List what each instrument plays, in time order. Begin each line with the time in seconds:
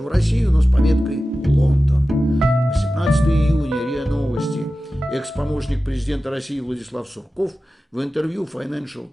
0.14 upright bass A1
0.46 upright bass B1
0.78 tine electric piano A3 C#4 D4 E4
1.34 muted upright bass stroke
1.44 upright bass C#2
2.09 upright bass D2, tine electric piano A3 C#4 D4 E4
2.41 upright bass B2, tine electric piano E5
2.75 upright bass G2
3.07 upright bass B1, tine electric piano C#3 D3 E3 A3 D5
3.72 tine electric piano B4
3.94 muted upright bass stroke
4.06 upright bass A1
4.37 tine electric piano D3 E3 A3 C#4 A4
4.92 upright bass F#1
5.02 tine electric piano E5
5.35 upright bass F#1
5.68 upright bass G1
6.55 muted upright bass stroke
6.66 upright bass A1
7.32 upright bass G1
7.97 upright bass F1